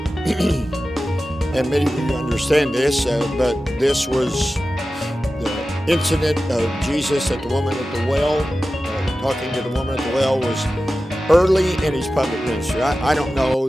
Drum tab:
HH |x--x--x--x--x--x--x--x--x--x--|x--x--x--x--x--x--x--x--------|x--x--x--x--x--x--x--x--x--x--|x--x--x--x--x--x--x--x--x--x--|
SD |------------o-----o-----o-----|------------o--o--------o-----|---o--------o--o--------o-----|------------o-----------o-----|
T2 |------------------------------|--------------------------o---|------------------------------|------------------------------|
BD |o-----o-----------o--------o--|o--------o--------o---------o-|o--------o-----------o--------|o-----o-----------o--o--------|

HH |x--x--x--x--x--x--x--x--x--x--|x--x--x--x--x--x--x--x--x-----|
SD |------o-----o--o--------o-----|------------o-----------o-----|
T2 |------------------------------|------------------------------|
BD |o--------o-----------o--------|o-----o-----------o--o-----o--|